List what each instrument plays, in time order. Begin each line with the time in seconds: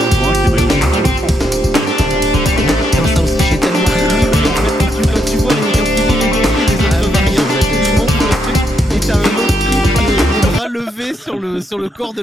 Already playing: analog synth pad A#3 F4 G4 C5
0.00 overdriven electric guitar G4, snare, tambourine
0.11 808-style bass G1, ride, tambourine
0.24 tambourine
0.35 ride, tambourine
0.47 808-style bass G1, tambourine
0.57 overdriven electric guitar D4, kick, ride, tambourine
0.69 overdriven electric guitar G3, snare, tambourine
0.82 808-style bass D2, clap, ride, tambourine
0.93 overdriven electric guitar G3, ride, tambourine
1.04 808-style bass G1, overdriven electric guitar C4, kick, ride, tambourine
1.17 tambourine
1.28 808-style bass D1, analog synth pad A3 D4, kick, ride, tambourine
1.40 snare, tambourine
1.52 ride, tambourine
1.64 808-style bass D1, tambourine
1.75 overdriven electric guitar D3, snare, clap, ride, tambourine
1.87 overdriven electric guitar D4, snare, tambourine
1.98 808-style bass D1, snare, ride, tambourine
2.10 ride, tambourine
2.22 ride, tambourine
2.34 808-style bass D1, overdriven electric guitar D3, tambourine
2.46 overdriven electric guitar G3, kick, ride, tambourine
2.57 overdriven electric guitar A3, snare, tambourine
2.69 808-style bass A1, snare, clap, ride, tambourine
2.81 overdriven electric guitar D4, snare
2.92 808-style bass D1, overdriven electric guitar C3, ride, tambourine
3.04 overdriven electric guitar A3, kick, tambourine
3.16 808-style bass D1, kick, ride, tambourine
3.28 ride, tambourine
3.39 overdriven electric guitar G3, kick, ride, tambourine
3.51 808-style bass D1, snare, tambourine
3.63 snare, clap, ride, tambourine
3.75 overdriven electric guitar D4, snare, tambourine
3.86 808-style bass D1, ride, tambourine
3.98 tambourine
4.10 ride, tambourine
4.22 808-style bass D1, tambourine
4.33 overdriven electric guitar D3, kick, ride, tambourine
4.45 overdriven electric guitar D3, snare, tambourine
4.57 808-style bass A1, clap, ride, tambourine
4.69 ride, tambourine
4.80 808-style bass D1, overdriven electric guitar C4, kick, ride, tambourine
4.92 tambourine
5.03 808-style bass D1, kick, ride, tambourine
5.16 snare, tambourine
5.27 ride, tambourine
5.39 808-style bass D1, tambourine
5.50 overdriven electric guitar D3, snare, clap, ride, tambourine
5.62 overdriven electric guitar D4, snare, tambourine
5.74 808-style bass D1, snare, ride, tambourine
5.86 ride, tambourine
5.97 ride, tambourine
6.09 808-style bass D1, overdriven electric guitar D3, tambourine
6.21 overdriven electric guitar G3, tambourine
6.32 overdriven electric guitar A3, tambourine
6.44 808-style bass A1, snare, clap, ride, tambourine
6.56 overdriven electric guitar D4, snare
6.67 808-style bass D1, overdriven electric guitar C3, ride, tambourine
6.79 overdriven electric guitar A3, kick, tambourine
6.91 808-style bass D1, kick, ride, tambourine
7.03 ride, tambourine
7.14 overdriven electric guitar G3, kick, ride, tambourine
7.26 808-style bass D1, snare, tambourine
7.38 snare, clap, ride, tambourine
7.49 overdriven electric guitar D4, snare, tambourine
7.61 808-style bass D1, ride, tambourine
7.73 tambourine
7.85 ride, tambourine
7.97 808-style bass D1, tambourine
8.08 overdriven electric guitar D3, kick, ride, tambourine
8.20 overdriven electric guitar D3, snare, tambourine
8.31 808-style bass D1, clap, ride, tambourine
8.43 ride, tambourine
8.55 808-style bass D1, overdriven electric guitar C4, kick, ride, tambourine
8.67 tambourine
8.78 808-style bass G1, analog synth pad G3 D4 F4 A#4, kick, ride, tambourine
8.90 snare, tambourine
9.02 ride, tambourine
9.14 808-style bass G1, tambourine
9.25 overdriven electric guitar G3, snare, clap, ride, tambourine
9.37 overdriven electric guitar G4, snare, tambourine
9.49 808-style bass G1, snare, ride, tambourine
9.61 ride, tambourine
9.72 ride, tambourine
9.84 808-style bass G1, overdriven electric guitar G3, tambourine
9.95 overdriven electric guitar A#3, kick, ride, tambourine
10.07 overdriven electric guitar C4, snare, tambourine
10.19 808-style bass D2, snare, clap, ride, tambourine
10.31 overdriven electric guitar G4, snare
10.42 808-style bass G1, overdriven electric guitar F3, ride, tambourine
10.54 overdriven electric guitar D4, kick, tambourine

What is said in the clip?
en voit un qui est maillot jaune du Tour de France quand même. C'est quand même pas mal. Quoi? Putain, ça aussi j'ai tellement ri. Oui oui, en fait quand tu quand tu vois les quand tu lis les dossiers des autres ah, variants, il lui montre le truc et t'as un Loki qui est les bras levés sur le sur le corps de